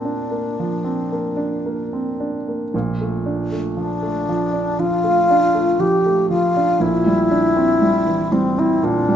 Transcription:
0.00 0.55 A#2 soft
0.00 0.31 A#3 soft
0.00 0.84 C4 soft
0.00 0.05 D4 soft
0.00 2.20 D4 soft
0.05 0.48 D4 soft
0.31 0.74 A#3 soft
0.59 1.02 F3 soft
0.84 1.27 C4 soft
1.12 1.55 A#3 soft
1.37 1.81 D4 soft
1.66 2.09 A#3 soft
1.93 2.37 C4 soft
2.20 2.63 D4 soft
2.48 2.74 A#3 soft
2.74 4.74 A#1 soft
2.74 4.75 A#2 soft
3.01 3.41 A3 soft
3.26 3.66 D4 soft
3.52 3.92 A3 soft
3.75 4.17 F3 soft
3.75 4.81 D4 medium
4.02 4.43 A3 soft
4.29 4.69 F3 soft
4.53 4.94 D4 soft
4.79 5.19 F3 soft
4.79 5.82 F4 medium
5.04 5.44 A3 soft
5.30 5.70 D4 soft
5.54 5.95 A3 soft
5.80 6.20 F3 soft
5.80 6.29 G4 medium
6.06 6.46 A3 soft
6.30 6.71 F3 soft
6.30 6.83 F4 medium
6.56 6.81 D4 soft
6.80 8.79 A#1 soft
6.80 8.80 A#2 soft
6.80 8.34 E4 medium
7.06 7.46 G3 soft
7.31 7.71 D4 soft
7.57 7.97 C4 soft
7.82 8.22 G3 soft
8.07 8.48 E3 soft
8.32 8.73 G3 soft
8.32 8.61 C4 medium
8.58 8.99 C4 soft
8.58 8.86 E4 medium
8.83 9.15 A#2 soft
8.83 9.15 D4 medium
9.09 9.15 G3 soft

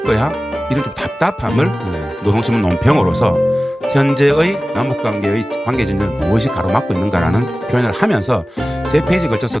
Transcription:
0.04 0.66 D2 medium
0.04 0.50 D4 soft
0.04 0.29 A4 medium
0.04 0.29 C5 medium
0.30 0.52 A#4 medium
0.30 0.50 D5 medium
0.51 0.71 A4 medium
0.51 0.90 D5 soft
0.51 0.69 D5 medium
0.51 0.90 E5 soft
0.51 0.90 F5 soft
0.71 0.78 A#4 medium
0.71 0.77 D5 medium
0.78 0.85 A4 medium
0.78 0.84 C5 medium
0.98 1.36 D5 soft
0.98 1.44 D5 medium
0.98 1.37 E5 soft
0.98 1.37 F5 medium
1.02 1.45 A4 medium
1.46 1.64 A#1 loud
1.46 1.92 A#3 medium
1.46 1.55 A#4 medium
1.50 1.56 F4 medium
1.56 1.64 G4 medium
1.56 1.63 A#4 medium
1.65 1.71 G4 medium
1.65 1.71 A#4 medium
1.73 1.78 G4 soft
1.73 1.78 A#4 medium
1.80 1.85 G4 medium
1.80 1.85 A#4 medium
1.86 1.92 G4 soft
1.86 1.91 A#4 medium
1.93 1.99 G4 soft
1.93 1.99 A#4 medium
1.93 2.31 A#4 soft
1.93 2.31 D5 soft
1.93 2.31 F5 medium
2.01 2.08 G4 soft
2.01 2.07 A#4 soft
2.09 2.16 G4 medium
2.09 2.15 A#4 medium
2.17 2.23 G4 soft
2.17 2.23 A#4 soft
2.24 2.29 G4 medium
2.24 2.30 A#4 medium
2.31 2.35 G4 medium
2.31 2.36 A#4 medium
2.36 2.42 G4 medium
2.36 2.43 A#4 medium
2.41 2.50 G4 medium
2.41 2.78 A#4 medium
2.41 2.78 D5 soft
2.41 2.79 F5 medium
2.45 2.51 A#4 medium
2.52 2.59 G4 medium
2.52 2.58 A#4 medium
2.70 2.88 A#4 medium
2.70 2.90 D5 medium
2.87 3.48 F1 loud
2.87 3.33 F3 medium
2.87 3.78 C5 medium
2.87 3.78 F5 medium
3.33 3.71 F4 medium
3.33 3.71 A4 soft
3.33 3.72 C5 medium
3.80 4.18 F4 soft
3.80 4.19 A4 soft
3.80 4.07 A4 medium
3.80 4.19 C5 medium
3.80 4.09 D5 loud
4.09 4.14 A4 medium
4.09 4.14 C5 medium
4.27 4.46 D2 medium
4.27 4.74 D3 medium
4.27 4.37 A4 medium
4.27 4.37 D5 medium
4.38 4.44 A#4 soft
4.38 4.45 D5 medium
4.45 4.52 A#4 medium
4.45 4.53 D5 medium
4.54 4.60 A#4 medium
4.54 4.60 D5 medium
4.61 4.67 A#4 medium
4.61 4.67 D5 medium
4.68 4.73 A#4 soft
4.68 4.74 D5 medium
4.75 5.13 D4 soft
4.75 5.14 F4 soft
4.75 5.14 A4 medium
4.75 4.81 A#4 medium
4.75 4.81 D5 medium
4.82 4.89 A#4 soft
4.82 4.89 D5 medium
4.90 4.97 A#4 medium
4.90 4.97 D5 medium
4.99 5.05 A#4 soft
4.99 5.05 D5 medium
5.06 5.10 A#4 medium
5.06 5.11 D5 medium
5.12 5.17 A#4 soft
5.12 5.18 D5 medium
5.22 5.61 D4 soft
5.22 5.61 F4 soft
5.22 5.61 A4 soft
5.22 5.48 A4 medium
5.22 5.48 E5 medium
5.50 5.70 A#4 medium
5.50 5.71 D5 medium
5.71 6.34 C2 medium
5.71 6.18 C3 medium
5.71 5.97 G4 medium
5.71 5.97 A#4 medium
6.00 6.19 A4 medium
6.00 6.19 C5 medium
6.18 6.57 C4 medium
6.18 6.58 D4 soft
6.18 6.58 E4 medium
6.18 6.45 G4 medium
6.18 6.45 D5 medium
6.47 6.68 C5 medium
6.47 6.68 E5 medium
6.66 7.05 C4 soft
6.66 7.05 D4 soft
6.66 7.05 E4 medium
6.66 6.92 G4 medium
6.66 6.95 D5 medium
6.94 7.14 A4 medium
6.94 7.16 C5 medium
7.14 7.33 A#1 medium
7.14 7.61 A#3 medium
7.14 7.24 F4 medium
7.14 7.23 A#4 medium
7.25 7.32 G4 soft
7.25 7.32 A#4 soft
7.33 7.40 G4 soft
7.33 7.40 A#4 medium
7.41 7.47 G4 soft
7.41 7.46 A#4 soft
7.47 7.54 G4 medium
7.47 7.53 A#4 medium
7.54 7.60 G4 soft
7.54 7.59 A#4 medium
7.61 8.00 F4 medium
7.61 7.68 G4 soft
7.61 7.67 A#4 soft
7.61 8.00 A#4 soft
7.61 8.01 D5 medium
7.68 7.76 G4 soft
7.68 7.75 A#4 soft
7.76 7.84 G4 medium
7.76 7.83 A#4 soft
7.84 7.91 G4 soft
7.84 7.91 A#4 medium
7.92 7.98 G4 medium
7.92 7.97 A#4 medium
7.98 8.05 G4 soft
7.98 8.04 A#4 medium
8.09 8.47 F4 soft
8.09 8.48 A#4 soft
8.09 8.48 D5 medium
8.57 9.19 C2 loud
8.57 9.03 C4 medium
8.57 8.83 F4 medium
8.57 8.82 A4 medium
8.85 9.04 A4 medium
8.85 9.06 C5 medium
9.03 9.41 F4 soft
9.03 9.41 A4 soft
9.03 9.30 A4 medium
9.03 9.42 C5 soft
9.07 9.30 D5 medium
9.32 9.39 A4 medium
9.32 9.38 C5 medium
9.50 9.56 C2 medium
9.50 9.56 C4 medium

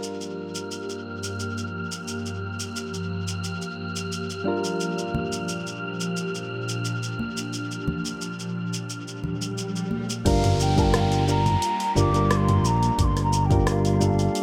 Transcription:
0.00 4.42 G2 medium
0.00 10.22 F3 medium
0.00 4.41 G3 medium
0.00 4.42 A#3 medium
0.00 4.42 D4 medium
0.00 4.43 F4 medium
0.00 10.22 G4 medium
0.00 4.43 A#4 medium
0.00 10.27 F6 medium
0.00 shaker soft
0.21 shaker soft
0.55 shaker medium
0.72 shaker soft
0.90 shaker soft
1.24 shaker medium
1.40 shaker soft
1.58 shaker soft
1.92 shaker medium
2.08 shaker soft
2.26 shaker soft
2.60 shaker medium
2.76 shaker soft
2.94 shaker soft
3.28 shaker medium
3.44 shaker soft
3.62 shaker soft
3.96 shaker medium
4.12 shaker medium
4.30 shaker soft
4.44 10.22 A#2 medium
4.44 9.87 G3 medium
4.44 9.87 D4 medium
4.44 10.22 D4 medium
4.44 9.88 F4 medium
4.44 9.89 A#4 medium
4.64 shaker medium
4.80 shaker soft
4.99 shaker soft
5.14 high conga medium
5.14 low conga medium
5.33 shaker medium
5.49 shaker medium
5.67 shaker soft
6.01 shaker medium
6.17 shaker soft
6.35 shaker soft
6.69 shaker medium
6.85 shaker medium
7.03 shaker soft
7.19 high conga medium
7.37 shaker medium
7.53 shaker soft
7.71 shaker soft
7.87 high conga medium
7.87 low conga medium
8.05 shaker medium
8.22 shaker medium
8.40 shaker soft
8.74 shaker medium
8.89 swell medium
8.89 shaker medium
9.08 shaker soft
9.24 low conga medium
9.42 shaker medium
9.58 shaker medium
9.76 shaker soft
9.91 high conga medium
10.10 shaker medium
10.25 11.55 G1 medium
10.25 10.70 G3 loud
10.25 14.42 G3 medium
10.25 14.42 A#3 medium
10.25 10.71 D4 medium
10.25 14.42 D4 medium
10.25 12.96 F4 medium
10.25 10.71 F4 medium
10.25 10.71 A#4 loud
10.25 10.58 F5 medium
10.25 kick loud
10.25 open hi-hat medium
10.25 downlifter medium
10.25 shaker soft
10.44 mid tom medium
10.44 open hi-hat soft
10.44 shaker soft
10.60 10.80 G5 loud
10.60 shaker medium
10.76 11.23 G3 medium
10.76 11.24 D4 medium
10.76 11.24 F4 medium
10.76 11.25 A#4 loud
10.76 10.84 A5 medium
10.76 kick loud
10.76 open hi-hat soft
10.76 shaker soft
10.83 10.97 G5 loud
10.94 11.01 F5 medium
10.94 cross-stick loud
10.94 mid tom medium
10.94 open hi-hat medium
10.94 shaker soft
11.00 11.25 G5 loud
11.12 open hi-hat soft
11.12 shaker soft
11.27 11.40 G3 medium
11.27 11.40 D4 medium
11.27 11.41 F4 medium
11.27 11.41 A#4 medium
11.27 11.93 A#5 loud
11.27 shaker medium
11.46 mid tom medium
11.46 open hi-hat soft
11.46 shaker soft
11.62 open hi-hat medium
11.62 shaker soft
11.80 open hi-hat soft
11.95 12.64 G1 medium
11.95 12.09 G3 medium
11.95 12.10 D4 medium
11.95 12.10 F4 medium
11.95 12.10 A#4 medium
11.95 12.33 D6 loud
11.95 mid tom medium
11.95 shaker medium
12.12 13.45 G3 medium
12.12 13.46 D4 medium
12.12 13.47 F4 medium
12.12 open hi-hat soft
12.12 shaker soft
12.16 13.47 A#4 medium
12.31 12.38 D6 loud
12.31 cross-stick loud
12.31 open hi-hat medium
12.31 shaker soft
12.37 12.68 C6 loud
12.49 mid tom medium
12.49 open hi-hat soft
12.64 12.89 A#1 medium
12.64 13.00 A#5 loud
12.64 shaker medium
12.83 open hi-hat soft
12.83 shaker soft
12.98 14.28 G1 medium
12.98 14.42 G4 medium
12.98 13.05 D6 medium
12.98 kick loud
12.98 mid tom medium
12.98 open hi-hat medium
12.98 shaker soft
13.04 13.21 C6 loud
13.17 cross-stick soft
13.17 open hi-hat soft
13.17 shaker soft
13.23 13.47 A#5 medium
13.33 shaker medium
13.45 13.70 G5 medium
13.50 13.97 G3 medium
13.50 13.97 D4 medium
13.50 13.97 F4 medium
13.50 13.98 A#4 medium
13.50 kick loud
13.50 mid tom medium
13.50 open hi-hat soft
13.50 shaker soft
13.67 14.42 F5 medium
13.67 cross-stick loud
13.67 open hi-hat medium
13.67 shaker soft
13.85 open hi-hat soft
13.85 shaker soft
13.99 14.42 G3 medium
13.99 14.42 D4 medium
13.99 14.42 F4 medium
13.99 mid tom medium
13.99 shaker medium
14.03 14.42 A4 medium
14.19 open hi-hat soft
14.19 shaker soft
14.35 open hi-hat medium
14.35 shaker soft

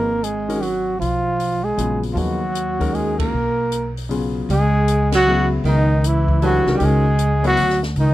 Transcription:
0.00 0.97 G#1 medium
0.00 0.24 A#3 medium
0.00 0.26 A#4 medium
0.23 0.62 G#3 medium
0.23 0.64 G#4 medium
0.23 closed hi-hat soft
0.48 0.61 D#3 medium
0.48 0.61 G#3 medium
0.48 0.61 C#4 medium
0.48 0.61 F#4 medium
0.48 0.61 A#4 medium
0.48 open hi-hat soft
0.60 0.98 F#3 medium
0.60 1.00 F#4 medium
0.60 open hi-hat soft
0.99 1.74 B1 medium
0.99 1.64 F3 medium
0.99 1.66 F4 medium
0.99 open hi-hat soft
1.40 open hi-hat soft
1.63 2.02 G#3 medium
1.63 2.03 G#4 medium
1.77 2.14 A#1 medium
1.77 2.37 C#3 medium
1.77 2.37 F#3 soft
1.77 2.37 B3 soft
1.77 2.37 F4 soft
1.77 2.15 G#4 medium
1.77 closed hi-hat soft
2.03 open hi-hat soft
2.13 3.28 D#2 medium
2.13 2.18 F3 soft
2.13 2.38 F3 soft
2.13 2.94 F#3 medium
2.13 2.39 A#3 soft
2.13 2.39 D#4 soft
2.13 2.17 F4 medium
2.13 2.96 F#4 medium
2.13 2.39 G#4 soft
2.13 open hi-hat soft
2.17 2.39 B4 soft
2.55 closed hi-hat soft
2.79 3.29 D#3 medium
2.79 3.30 G#3 medium
2.79 3.30 C#4 medium
2.79 3.30 F#4 medium
2.79 3.30 A#4 medium
2.79 kick medium
2.79 open hi-hat soft
2.93 3.18 G#3 medium
2.93 3.19 G#4 medium
2.93 open hi-hat soft
3.18 3.92 A#3 medium
3.18 3.93 A#4 medium
3.18 kick medium
3.18 ride medium
3.33 4.45 B1 medium
3.72 closed hi-hat soft
3.97 open hi-hat soft
4.09 4.48 C#3 medium
4.09 4.49 F#3 medium
4.09 4.49 B3 medium
4.09 4.49 F4 medium
4.09 4.49 G#4 medium
4.09 open hi-hat soft
4.49 5.61 C#2 medium
4.49 5.09 G#3 medium
4.49 5.10 G#4 medium
4.49 open hi-hat soft
4.88 closed hi-hat medium
5.12 5.50 F#3 medium
5.12 5.50 F#4 loud
5.12 snare medium
5.12 ride medium
5.27 5.85 C#3 medium
5.27 5.85 F#3 medium
5.27 5.85 B3 medium
5.27 5.86 E4 medium
5.27 5.86 G#4 medium
5.64 6.62 C#2 medium
5.64 6.07 D#3 medium
5.64 open hi-hat soft
5.68 6.09 D#4 medium
6.04 6.42 E3 medium
6.04 6.44 E4 medium
6.04 closed hi-hat medium
6.28 kick medium
6.42 6.64 E3 medium
6.42 6.72 F#3 medium
6.42 6.65 A3 medium
6.42 6.65 D4 medium
6.42 6.73 F#4 medium
6.42 6.65 G4 medium
6.42 6.65 B4 medium
6.42 open hi-hat soft
6.66 6.79 C2 medium
6.66 6.79 D#3 medium
6.66 6.80 G#3 medium
6.66 6.80 C#4 medium
6.66 6.81 F#4 medium
6.66 6.81 A#4 medium
6.66 snare soft
6.74 6.83 G3 medium
6.74 6.87 G4 medium
6.80 7.53 C#2 medium
6.80 7.03 D#3 medium
6.80 7.03 G#3 medium
6.80 7.45 G#3 medium
6.80 7.04 C#4 medium
6.80 7.04 F#4 medium
6.80 7.04 A#4 medium
6.80 open hi-hat soft
6.85 7.46 G#4 medium
7.19 closed hi-hat medium
7.43 7.56 F#3 medium
7.43 7.81 F#3 medium
7.43 7.56 B3 medium
7.43 7.56 E4 medium
7.43 7.56 A#4 medium
7.43 7.57 C#5 medium
7.43 open hi-hat soft
7.48 7.82 F#4 loud
7.57 7.94 D2 medium
7.57 open hi-hat soft
7.70 snare soft
7.83 snare soft
7.96 8.14 C#2 medium
7.96 8.14 D#3 medium
7.96 8.14 D#4 medium
7.96 open hi-hat soft

